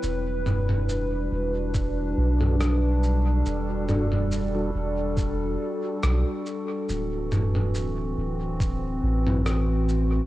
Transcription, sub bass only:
X:1
M:4/4
L:1/8
Q:"Swing 16ths" 1/4=70
K:Em
V:1 name="Sub bass" clef=bass
E,,,3 E,,,2 B,,,3 | E,,,3 E,,,2 z B,,, z | D,,,3 D,,,2 A,,,3 |]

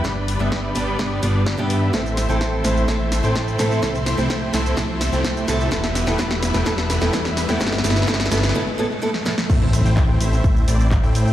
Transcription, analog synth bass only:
X:1
M:4/4
L:1/16
Q:1/4=127
K:Am
V:1 name="Analog synth bass" clef=bass
G,,,3 G,,,3 G,,,2 G,,,2 G,,,3 G,,3 | A,,,3 A,,,3 A,,,2 A,,,3 A,,3 A,,2 | C,,3 C,,3 C,,2 C,,3 C,,3 C,,2 | E,,,3 E,,, E,,,3 E,,, E,,,3 E,,, E,,3 E,, |
G,,,2 G,,,2 G,,,2 G,,,2 z8 | A,,,3 A,,,3 A,,,2 A,,,2 A,,,3 A,,3 |]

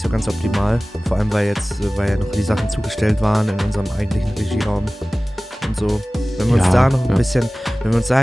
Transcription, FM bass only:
X:1
M:4/4
L:1/16
Q:"Swing 16ths" 1/4=118
K:Edor
V:1 name="FM bass" clef=bass
E,, z E,,2 z D,, z E,, z6 B,,, E,,- | E,, z E,,2 z D,, z E,, z6 B,,, E,,- | E,, z E,,2 z D,, z E,, z4 z G,, B,,, z | z2 B,,,2 z A,,, z B,,, z6 F,,, B,,, |]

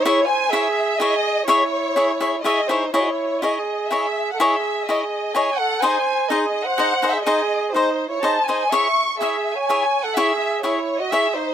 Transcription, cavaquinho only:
X:1
M:3/4
L:1/8
Q:1/4=125
K:C#m
V:1 name="Cavaquinho"
[EGce] z [EGce] z [EGce] z | [EGce] z [EGce] [EGce] [EGce] [EGce] | [EGcd] z [EGcd] z [EGcd] z | [EGcd] z [EGcd] z [EGcd] z |
[DG^Bd] z [DGBd] z [DGBd] [DGBd] | [DG^Bd] z [DGBd] z [DGBd] [DGBd] | [EGce] z [EGce] z [EGce] z | [EGce] z [EGce] z [EGce] z |]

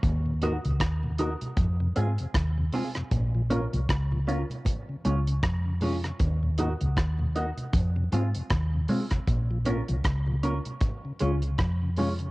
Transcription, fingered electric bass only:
X:1
M:4/4
L:1/16
Q:"Swing 16ths" 1/4=78
K:Ebdor
V:1 name="Fingered electric bass" clef=bass
E,,3 D,, E,,3 z F,,2 A,, z E,,2 z2 | B,,,3 C,, D,,3 z3 D,,2 F,,4 | E,,3 D,, E,,3 z F,,2 A,, z E,,2 z2 | B,,,3 C,, D,,3 z3 D,,2 F,,4 |]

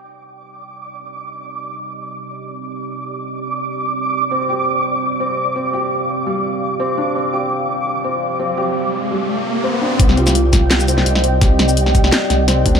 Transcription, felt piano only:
X:1
M:4/4
L:1/8
Q:1/4=169
K:Cm
V:1 name="Felt piano"
z8 | z8 | z8 | C G z3 C2 C |
G z2 G,3 C D | C G z3 C2 C | G z2 G,3 C D | C G z3 C2 C |
G z2 G,3 C D |]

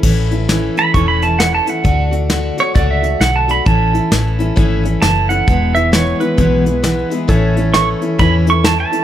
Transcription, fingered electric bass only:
X:1
M:4/4
L:1/8
Q:"Swing" 1/4=132
K:A
V:1 name="Fingered electric bass" clef=bass
A,,,4 E,,,4 | D,,4 C,,2 B,,,2 | A,,,2 A,,,2 G,,,2 F,,,2 | E,,,4 B,,,4 |
A,,,4 E,,4 |]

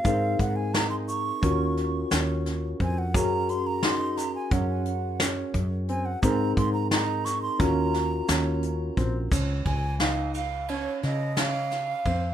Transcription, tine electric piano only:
X:1
M:9/8
L:1/8
Q:3/8=58
K:Db
V:1 name="Tine electric piano"
[CEAB]4 [DFGB]4- [DFGB] | [DGAB]8- [DGAB] | [CEAB]4 [DFGB]4- [DFGB] | z8 z |]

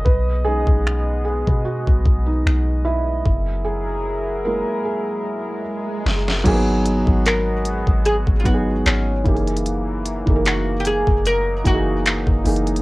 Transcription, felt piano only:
X:1
M:4/4
L:1/16
Q:"Swing 16ths" 1/4=75
K:F#mix
V:1 name="Felt piano"
B2 G4 G2 F3 D3 E2- | E2 G4 A2 G6 z2 | [F,A,B,DG]6 z4 [F,B,DFG]4 [E,A,D=G^G]2- | [E,A,D=G^G]2 z [E,A,DGA]6 z [E,A,DFG]3 z [E,A,DG]2 |]
V:2 name="Felt piano"
z2 [G,CD]6 z8 | z6 [G,A,E]6 z4 | z16 | z16 |]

